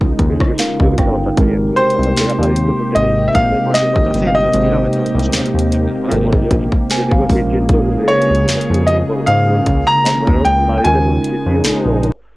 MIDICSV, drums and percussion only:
0, 0, Header, 1, 2, 480
1, 0, Start_track
1, 0, Key_signature, -4, "major"
1, 0, Tempo, 789474
1, 837, Time_signature, 4, 2, 24, 8
1, 7370, End_track
2, 0, Start_track
2, 0, Title_t, "Drums"
2, 6, Note_on_c, 9, 36, 92
2, 67, Note_off_c, 9, 36, 0
2, 116, Note_on_c, 9, 36, 89
2, 116, Note_on_c, 9, 42, 70
2, 177, Note_off_c, 9, 36, 0
2, 177, Note_off_c, 9, 42, 0
2, 246, Note_on_c, 9, 36, 93
2, 251, Note_on_c, 9, 37, 100
2, 307, Note_off_c, 9, 36, 0
2, 312, Note_off_c, 9, 37, 0
2, 353, Note_on_c, 9, 42, 59
2, 358, Note_on_c, 9, 38, 100
2, 414, Note_off_c, 9, 42, 0
2, 419, Note_off_c, 9, 38, 0
2, 486, Note_on_c, 9, 36, 99
2, 547, Note_off_c, 9, 36, 0
2, 596, Note_on_c, 9, 36, 84
2, 596, Note_on_c, 9, 42, 74
2, 600, Note_on_c, 9, 37, 69
2, 656, Note_off_c, 9, 42, 0
2, 657, Note_off_c, 9, 36, 0
2, 661, Note_off_c, 9, 37, 0
2, 835, Note_on_c, 9, 42, 78
2, 836, Note_on_c, 9, 36, 127
2, 896, Note_off_c, 9, 42, 0
2, 897, Note_off_c, 9, 36, 0
2, 1076, Note_on_c, 9, 42, 43
2, 1137, Note_off_c, 9, 42, 0
2, 1157, Note_on_c, 9, 42, 51
2, 1218, Note_off_c, 9, 42, 0
2, 1236, Note_on_c, 9, 42, 57
2, 1297, Note_off_c, 9, 42, 0
2, 1316, Note_on_c, 9, 42, 60
2, 1321, Note_on_c, 9, 38, 104
2, 1377, Note_off_c, 9, 42, 0
2, 1382, Note_off_c, 9, 38, 0
2, 1396, Note_on_c, 9, 42, 64
2, 1457, Note_off_c, 9, 42, 0
2, 1477, Note_on_c, 9, 42, 74
2, 1537, Note_off_c, 9, 42, 0
2, 1557, Note_on_c, 9, 42, 80
2, 1618, Note_off_c, 9, 42, 0
2, 1798, Note_on_c, 9, 42, 80
2, 1859, Note_off_c, 9, 42, 0
2, 2036, Note_on_c, 9, 36, 86
2, 2036, Note_on_c, 9, 42, 76
2, 2097, Note_off_c, 9, 36, 0
2, 2097, Note_off_c, 9, 42, 0
2, 2274, Note_on_c, 9, 42, 61
2, 2280, Note_on_c, 9, 38, 105
2, 2335, Note_off_c, 9, 42, 0
2, 2341, Note_off_c, 9, 38, 0
2, 2406, Note_on_c, 9, 36, 100
2, 2467, Note_off_c, 9, 36, 0
2, 2517, Note_on_c, 9, 42, 71
2, 2578, Note_off_c, 9, 42, 0
2, 2757, Note_on_c, 9, 42, 77
2, 2818, Note_off_c, 9, 42, 0
2, 2997, Note_on_c, 9, 42, 43
2, 3058, Note_off_c, 9, 42, 0
2, 3077, Note_on_c, 9, 42, 49
2, 3138, Note_off_c, 9, 42, 0
2, 3158, Note_on_c, 9, 42, 55
2, 3218, Note_off_c, 9, 42, 0
2, 3237, Note_on_c, 9, 42, 61
2, 3242, Note_on_c, 9, 38, 106
2, 3298, Note_off_c, 9, 42, 0
2, 3303, Note_off_c, 9, 38, 0
2, 3318, Note_on_c, 9, 42, 64
2, 3378, Note_off_c, 9, 42, 0
2, 3397, Note_on_c, 9, 42, 78
2, 3458, Note_off_c, 9, 42, 0
2, 3479, Note_on_c, 9, 42, 78
2, 3539, Note_off_c, 9, 42, 0
2, 3718, Note_on_c, 9, 42, 81
2, 3779, Note_off_c, 9, 42, 0
2, 3846, Note_on_c, 9, 36, 94
2, 3907, Note_off_c, 9, 36, 0
2, 3956, Note_on_c, 9, 36, 90
2, 3956, Note_on_c, 9, 42, 77
2, 4017, Note_off_c, 9, 36, 0
2, 4017, Note_off_c, 9, 42, 0
2, 4086, Note_on_c, 9, 36, 95
2, 4147, Note_off_c, 9, 36, 0
2, 4194, Note_on_c, 9, 42, 57
2, 4199, Note_on_c, 9, 38, 99
2, 4255, Note_off_c, 9, 42, 0
2, 4260, Note_off_c, 9, 38, 0
2, 4326, Note_on_c, 9, 36, 98
2, 4387, Note_off_c, 9, 36, 0
2, 4435, Note_on_c, 9, 46, 73
2, 4436, Note_on_c, 9, 36, 91
2, 4496, Note_off_c, 9, 46, 0
2, 4497, Note_off_c, 9, 36, 0
2, 4675, Note_on_c, 9, 42, 80
2, 4676, Note_on_c, 9, 36, 125
2, 4736, Note_off_c, 9, 42, 0
2, 4737, Note_off_c, 9, 36, 0
2, 4916, Note_on_c, 9, 42, 41
2, 4976, Note_off_c, 9, 42, 0
2, 4996, Note_on_c, 9, 42, 49
2, 5057, Note_off_c, 9, 42, 0
2, 5076, Note_on_c, 9, 42, 56
2, 5136, Note_off_c, 9, 42, 0
2, 5155, Note_on_c, 9, 42, 60
2, 5160, Note_on_c, 9, 38, 105
2, 5216, Note_off_c, 9, 42, 0
2, 5221, Note_off_c, 9, 38, 0
2, 5236, Note_on_c, 9, 42, 68
2, 5297, Note_off_c, 9, 42, 0
2, 5315, Note_on_c, 9, 42, 75
2, 5376, Note_off_c, 9, 42, 0
2, 5396, Note_on_c, 9, 42, 76
2, 5457, Note_off_c, 9, 42, 0
2, 5637, Note_on_c, 9, 42, 79
2, 5697, Note_off_c, 9, 42, 0
2, 5874, Note_on_c, 9, 42, 73
2, 5876, Note_on_c, 9, 36, 88
2, 5935, Note_off_c, 9, 42, 0
2, 5937, Note_off_c, 9, 36, 0
2, 6112, Note_on_c, 9, 42, 56
2, 6118, Note_on_c, 9, 38, 101
2, 6173, Note_off_c, 9, 42, 0
2, 6178, Note_off_c, 9, 38, 0
2, 6246, Note_on_c, 9, 36, 94
2, 6306, Note_off_c, 9, 36, 0
2, 6355, Note_on_c, 9, 42, 69
2, 6416, Note_off_c, 9, 42, 0
2, 6595, Note_on_c, 9, 42, 76
2, 6656, Note_off_c, 9, 42, 0
2, 6836, Note_on_c, 9, 42, 66
2, 6896, Note_off_c, 9, 42, 0
2, 7077, Note_on_c, 9, 42, 74
2, 7080, Note_on_c, 9, 38, 112
2, 7137, Note_off_c, 9, 42, 0
2, 7141, Note_off_c, 9, 38, 0
2, 7317, Note_on_c, 9, 42, 48
2, 7370, Note_off_c, 9, 42, 0
2, 7370, End_track
0, 0, End_of_file